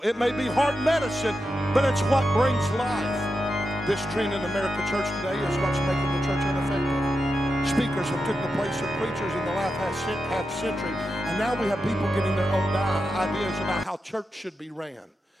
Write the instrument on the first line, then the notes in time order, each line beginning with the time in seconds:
pipe organ
0.10 G#1 G#2
0.27 D#4
0.43 D#5
0.59 G#5
0.75 D#5
0.90 C6
1.07 D#5
1.23 G#5
1.39 G1 G2
1.56 D#4
1.72 D#5
1.89 A#5
2.04 D#5
2.20 C#6
2.36 D#5
2.52 A#5
2.69 G#1 G#2
2.85 D#4
3.01 D#5
3.17 G#5
3.33 D#5
3.49 C6
3.65 D#5
3.81 G#5
3.97 D#3
4.13 D#4
4.29 D#5
4.44 G#5
4.60 D#5
4.76 C6
4.92 D#5
5.08 G#5
5.24 C#1 C#2
5.41 F4
5.56 C#5
5.72 G#5
5.88 F5
6.04 G#5
6.20 F5
6.36 G#5
6.52 G#2
6.68 F4
6.84 C#5
7.00 G#5
7.16 F5
7.32 G#5
7.49 F5
7.65 G#5
7.81 D#1 D#2
7.99 D#4
8.15 A#4
8.31 D#5
8.47 A#4
8.64 G5
8.80 D#5
8.97 A#4
9.13 A#2
9.29 D#4
9.45 A#4
9.61 D#5
9.78 A#4
9.95 G5
10.10 D#5
10.27 A#4
10.43 G#1 G#2
10.60 D#4
10.76 C5
10.91 D#5
11.07 C5
11.23 G#5
11.39 D#5
11.55 C5
11.71 G1 G2
11.87 D#4
12.03 C#5
12.18 D#5
12.35 C#5
12.51 A#5
12.67 D#5
12.84 C#5
13.00 G#1 G#2
13.16 D#4
13.32 C5
13.47 D#5
13.63 C5
13.79 G#5